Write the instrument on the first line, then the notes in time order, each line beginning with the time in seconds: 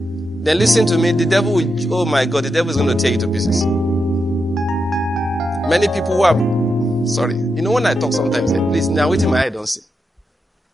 tine electric piano
Already playing: F2 G#3 C4 D#4 G4
0.59 A#2 G#3
0.64 C4 D#4
0.69 F4
2.76 F#2 A3 C#4 E4
2.81 G#4
3.45 F2 G#3
3.50 C4 D#4
3.54 F4
3.61 G4
4.57 G#5
4.69 A#5
4.92 G#5
5.16 G5
5.40 F5
5.64 D#5
5.88 C#5
6.11 C5
6.30 A#2 G#3
6.35 C4 D4
6.40 F4
6.44 D#4
7.96 C4 G#4
8.14 D#4 C5
8.32 C#4 A#4
8.47 F#2 A3 C#4 E4
8.52 G4
8.58 G#4
9.16 F2 G#3
9.21 C4 D#4
9.26 G4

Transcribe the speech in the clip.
then listen to me. The devil will, oh my God, the devil is going to tear you to pieces. Many people who are, sorry, you know when I talk sometimes, say, please, now waiting my eye don't see.